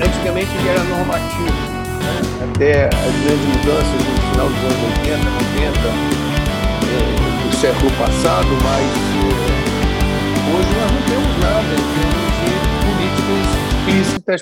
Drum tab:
CC |----------------|----------------|x---------------|----------------|
HH |o-o-o-o-o-o-o-o-|o-o-o-o---------|----o---o---o---|o---o---o---o---|
SD |--------o-------|--------o-------|----o-------o---|----o-------o---|
T2 |----------------|------------o---|----------------|----------------|
FT |----------------|--------------o-|----------------|----------------|
BD |o---------------|o---------------|o------oo-o---o-|o------oo-o---o-|

CC |----------------|----------------|x---------------|----------------|
HH |o---o---o---o---|o---o---o---o---|----o---o---o---|o---o---o---o---|
SD |----o-------o---|----o-------o---|----o-------o---|----o-------o---|
T2 |----------------|----------------|----------------|----------------|
FT |----------------|----------------|----------------|----------------|
BD |o------oo-o---o-|o------oo-o---o-|o------oo-o---o-|o------oo-o---o-|

CC |----------------|----------------|
HH |o---o---o---o---|o---o---o-------|
SD |----o-------o---|----o-------o-o-|
T2 |----------------|----------------|
FT |----------------|----------------|
BD |o------oo-o---o-|o------oo-o-----|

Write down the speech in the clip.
antigamente ele era normativo, né? até as grandes mudanças no final dos anos 80, 90 é, do século passado, mas é, hoje nós não temos nada em termos de políticas explícitas,